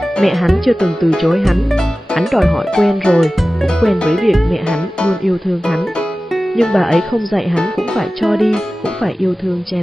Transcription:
0.02 D5
0.16 B3 D4 F#4 A4 C#5
0.34 B4
0.48 E2 G#4
0.79 B3 E4 F#4 G#4
1.12 B3 E4 F#4 G#4
1.31 B4
1.45 A1 C#5
1.71 D5
1.77 B3 C#4 E4 A4 E5
2.09 B3 C#4 E4 A4 B4
2.26 C#5
2.42 D2 D5
2.67 E5
2.72 D4 E4 F#4 A4 F#5
3.04 D4 E4 F#4 A4
3.23 A4
3.38 E2 B4
3.61 C#5
3.68 B3 E4 G#4 B4
3.85 A4
4.01 B3 E4 G#4 B4
4.18 G#4
4.34 A1 A4
4.67 C#4 E4 A4 B4
4.98 C#4 E4 A4 B4
5.64 C#4 E4 G#4 B4
5.87 A4
5.95 C#4 E4 G#4 B4
6.31 F#4
6.60 A3 C#4 F#4 A4
6.92 A3 C#4 F#4 A4
7.57 B3 D#4 F#4 A4
7.78 G#4
7.88 B3 D#4 F#4 A4
8.23 E4
8.41 F#4
8.53 B3 C#4 E4 G#4
8.85 B3 C#4 E4 G#4

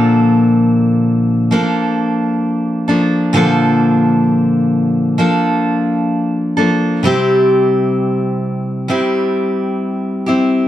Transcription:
Already playing: A#2 D3 F3 A#3 D4 A4
1.51 F3 A#3 D4 A4
2.88 F3 A#3 D4 A4
3.33 A#2 D3 F3 A#3 D4 A4
5.18 F3 A#3 D4 A4
6.57 F3 A#3 D4 A4
7.03 C3 G3 C4 E4
7.07 G4
8.88 G3 C4 E4 G4
10.26 C4 E4 G4

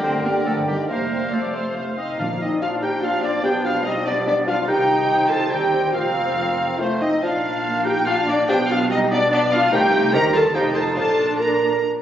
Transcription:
Already playing: D3 G4 A#4 D5 G5
0.03 G1 A3 C4 C5
0.24 G3 A#3 G4 A#4 D5
0.45 G1 F3 A3 A4
0.67 D#3 G3 G4 A#4 D5
0.88 F1 C3 G3 A#3 A#4 C5 F5
1.11 C5 F5
1.32 F1 C3 F3 A3 A4 C5 D5 F5
1.54 C5 F5
1.76 F1 A3 C4 C5 F5
1.97 C4 D#4 C5 D#5 F5
2.18 A#1 A#2 F3 A#3 D4 F4 D5 F5
2.39 C4 D#4 D#5
2.61 D4 F4 F5
2.82 D#4 G4 G5
3.02 C4 D4 F4 F5
3.23 A#3 D4 D5
3.43 B1 B2 B3 D4 G4 G5
3.64 D4 F4 F5
3.85 G3 C4 D#4 D#5
4.06 B3 D4 D5
4.26 B3 D4 D5
4.46 D4 F4 F5
4.67 C2 C3 D#3 D#4 G4 C5 G5
5.29 F4 A4 A5
5.51 D#2 D#3 G3 C4 D#4 G4 G5
5.93 F1 F2 A#3 C4 F4 F5
6.79 A3 C4 C5
7.01 C4 D#4 D#5
7.22 A#1 A#2 F3 D4 F4 D5 F5
7.65 A#3
7.85 D#4 G4 G5
8.06 D4 F4 F5
8.27 A#3 D4 D5
8.48 B1 B2 F3 B3 D4 G4 D5 G5
8.69 D4 F4 F5
8.90 G3 C4 D#4 D#5
9.10 B3 D4 D5
9.31 B3 D4 D5
9.52 D4 F4 F5
9.72 C2 C3 D#3 A3 D#4 G4 C5 G5
10.12 D#2 D#3 G3 G4 A#4 C5 A#5
10.33 F4 A4 A5
10.54 F1 F2 F3 D#4 G4 D#5 G5
10.74 F4 A4 A5
10.95 A#1 A#2 F3 D4 F4 A4 D5 A5
11.39 F4 A#4 A#5

